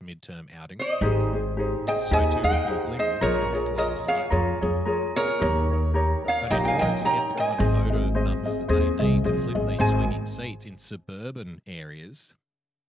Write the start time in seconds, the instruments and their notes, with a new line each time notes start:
0.79 resonator guitar played with a steel bar C5 D#5
1.01 upright bass G#1, ukulele D#4 G4 G#4 C5
1.33 ukulele D#4 G#4 C5
1.57 ukulele D#4 G4 G#4 C5
1.87 ukulele D#4 G#4 C5, resonator guitar played with a steel bar D#5 G5
2.11 upright bass D#2, ukulele D#4 G4 G#4 C5, resonator guitar played with a steel bar D#5 G#5
2.42 upright bass D#2, ukulele D#4 G#4 C5, resonator guitar played with a steel bar D#5 G5
2.67 ukulele D#4 G4 G#4 C5
2.88 resonator guitar played with a steel bar F5
2.98 ukulele D#4 G#4 C5, resonator guitar played with a steel bar C5 D#5
3.21 upright bass A#1, ukulele F4 G#4 A#4 C#5, resonator guitar played with a steel bar A#4 C#5
3.53 ukulele F4 G#4 C#5
3.76 ukulele F4 G#4 A#4 C#5, resonator guitar played with a steel bar A#4 D#5
4.07 ukulele F4 G#4 C#5, resonator guitar played with a steel bar C#5 F5
4.30 upright bass F2, ukulele F4 G#4 A#4 C#5
4.61 upright bass F2, ukulele F4 G#4 C#5
4.85 ukulele F4 G#4 A#4 C#5
5.16 ukulele F4 G#4 C#5, resonator guitar played with a steel bar A#4 C#5
5.40 upright bass D#2, ukulele D#4 G4 A#4 C#5
5.71 ukulele D#4 A#4 C#5
5.94 ukulele D#4 G4 A#4 C#5
6.24 ukulele D#4 A#4 C#5
6.28 resonator guitar played with a steel bar C#5 F5
6.50 upright bass A#1, ukulele D#4 G4 A#4 C#5, resonator guitar played with a steel bar D#5 G5
6.65 resonator guitar played with a steel bar F5 G#5
6.79 upright bass A#1, ukulele D#4 A#4 C#5, resonator guitar played with a steel bar D#5 G5
7.04 ukulele D#4 G4 A#4 C#5, resonator guitar played with a steel bar G5 A#5
7.34 ukulele D#4 A#4 C#5, resonator guitar played with a steel bar G#5
7.40 resonator guitar played with a steel bar D#5
7.58 upright bass G#1, ukulele C4 G#4 C5 D#5
7.90 ukulele C4 G#4 D#5
8.15 ukulele C4 G#4 C5 D#5
8.45 ukulele C4 G#4 D#5
8.68 upright bass D#2, ukulele C4 G#4 C5 D#5
8.99 upright bass C2, ukulele C4 G#4 D#5
9.24 upright bass A#1, ukulele C4 G#4 C5 D#5
9.55 upright bass G#1, ukulele C4 G#4 D#5
9.78 upright bass G#1, ukulele C4 G#4 C5 D#5, resonator guitar played with a steel bar G#5